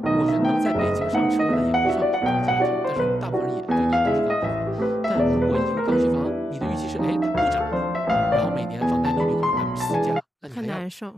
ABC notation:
X:1
M:4/4
L:1/8
Q:"Swing" 1/4=164
K:Em
V:1 name="Grand piano"
^d e g e d e f d | e f (3e d f g f d c | B z3 ^g =f e ^d | [K:Am] e G B e d B c _B |
[_B=B]4 z3 e | f A c e [ef] d z2 | ^g a b c' b a g f |]
V:2 name="Grand piano"
[B,,,^D,]2 [A,B,C^D] z F,,,2 [A,B,CD] z | E,,2 [G,DEF] z [B,,,B,,]2 [G,DEF] z | B,,,2 [G,DEF] z E,,2 [^G,DE] z | [K:Am] A,,,2 [A,CG] z [E,,,E,,]2 [A,CG] z |
[E,,E,]2 [G,DE] z ^D,,2 [^E,G,^C^D] z | D,,2 [F,CD] z [A,,,A,,]2 [F,CD] z | E,,2 [E,^G,D] z B,,,2 [E,G,D] z |]